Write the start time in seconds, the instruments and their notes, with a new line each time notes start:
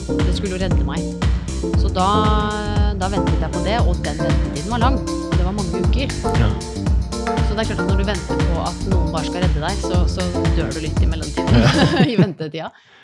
0.08 fingered electric bass C2, synth stab F3 C4 D4 A#4
0.20 kick, snare, closed hi-hat
0.35 fingered electric bass F2, closed hi-hat
0.45 open hi-hat
0.60 fingered electric bass G1, closed hi-hat
0.71 fingered electric bass C2, synth stab F3 C4 D4 A#4, kick, closed hi-hat
0.96 synth stab F3 C4 D4 A#4, open hi-hat
1.12 closed hi-hat
1.22 kick, snare, closed hi-hat
1.48 fingered electric bass C2, open hi-hat
1.62 synth stab F3 C4 E4 A4
1.74 fingered electric bass F2, kick, closed hi-hat
1.89 closed hi-hat
1.99 open hi-hat
2.13 fingered electric bass F2, synth stab F3 C4 E4 A4
2.25 kick, snare, closed hi-hat
2.40 fingered electric bass A2, snare, closed hi-hat
2.51 open hi-hat
2.65 fingered electric bass F1, closed hi-hat
2.76 fingered electric bass F2, kick, closed hi-hat
3.02 fingered electric bass F1, open hi-hat
3.16 fingered electric bass C2, synth stab F3 C4 E4 A4, closed hi-hat
3.27 kick, snare, closed hi-hat
3.52 synth stab F3 D4 E4 C5, open hi-hat
3.68 closed hi-hat
3.79 fingered electric bass D2, kick, closed hi-hat, tambourine
3.94 closed hi-hat, tambourine
4.05 finger snap, open hi-hat, tambourine
4.18 fingered electric bass D2, synth stab F3 D4 E4 C5, tambourine
4.30 finger snap, kick, snare, closed hi-hat, tambourine
4.45 fingered electric bass G2, closed hi-hat
4.56 open hi-hat, tambourine
4.71 fingered electric bass A1, closed hi-hat, tambourine
4.81 fingered electric bass D2, synth stab F3 D4 E4 C5, kick, closed hi-hat, tambourine
4.97 tambourine
5.07 synth stab F3 D4 E4 C5, open hi-hat, tambourine
5.22 closed hi-hat, tambourine
5.33 kick, snare, closed hi-hat, tambourine
5.58 fingered electric bass D2, open hi-hat, tambourine
5.73 synth stab G3 A#3 F4 A4, tambourine
5.84 fingered electric bass G1, kick, closed hi-hat, tambourine
5.99 closed hi-hat, tambourine
6.10 finger snap, open hi-hat, tambourine
6.23 fingered electric bass G1, synth stab G3 A#3 F4 A4, tambourine
6.35 finger snap, kick, snare, closed hi-hat, tambourine
6.50 fingered electric bass C2, closed hi-hat
6.61 open hi-hat, tambourine
6.76 fingered electric bass G2, closed hi-hat, tambourine
6.86 fingered electric bass G1, kick, closed hi-hat, tambourine
7.02 tambourine
7.12 synth stab G3 A#3 F4 A4, open hi-hat, tambourine
7.26 synth stab G3 A#3 F4 A4, finger snap, tambourine
7.38 kick, snare, closed hi-hat, tambourine
7.63 fingered electric bass G1, open hi-hat, tambourine
7.78 synth stab F3 C4 D4 A#4, tambourine
7.89 fingered electric bass C2, kick, closed hi-hat, tambourine
8.04 closed hi-hat, tambourine
8.15 finger snap, open hi-hat, tambourine
8.29 fingered electric bass C2, synth stab F3 C4 D4 A#4, tambourine
8.40 finger snap, kick, snare, closed hi-hat, tambourine
8.55 fingered electric bass F2, closed hi-hat
8.66 open hi-hat, tambourine
8.81 fingered electric bass G1, closed hi-hat, tambourine
8.91 fingered electric bass C2, synth stab F3 C4 D4 A#4, kick, closed hi-hat, tambourine
9.07 tambourine
9.17 synth stab F3 C4 D4 A#4, open hi-hat, tambourine
9.32 closed hi-hat, tambourine
9.43 kick, snare, closed hi-hat, tambourine
9.68 fingered electric bass C2, open hi-hat, tambourine
9.83 synth stab F3 C4 E4 A4, tambourine
9.94 fingered electric bass F2, kick, closed hi-hat, tambourine
10.09 closed hi-hat, tambourine
10.20 finger snap, open hi-hat, tambourine
10.34 fingered electric bass F2, synth stab F3 C4 E4 A4, closed hi-hat, tambourine
10.45 finger snap, kick, snare, closed hi-hat, tambourine
10.60 fingered electric bass A2, snare, closed hi-hat
10.71 open hi-hat, tambourine
10.86 fingered electric bass F1, closed hi-hat, tambourine
10.97 fingered electric bass F2, kick, closed hi-hat, tambourine
11.12 closed hi-hat, tambourine
11.22 open hi-hat, tambourine
11.37 synth stab F3 C4 E4 A4, finger snap, closed hi-hat, tambourine
11.48 kick, snare, closed hi-hat, tambourine
11.63 snare, tambourine
11.73 fingered electric bass F2, synth stab F3 D4 E4 C5, snare, open hi-hat, tambourine
11.89 snare, closed hi-hat, tambourine